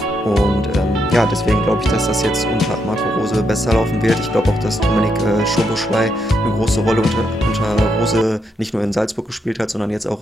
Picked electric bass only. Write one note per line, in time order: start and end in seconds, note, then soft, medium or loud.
0.00 0.33 D2 medium
0.38 0.67 C#2 medium
0.75 1.04 C#2 medium
1.11 1.41 A1 medium
1.48 1.78 A1 medium
1.86 3.30 B1 medium
3.33 3.63 B1 medium
3.72 4.31 A1 medium
4.46 4.75 G#1 medium
4.82 6.27 A1 medium
6.31 6.60 G#1 medium
6.68 6.98 G#1 medium
7.06 7.35 E1 medium
7.41 7.71 G#1 medium
7.79 8.21 A1 medium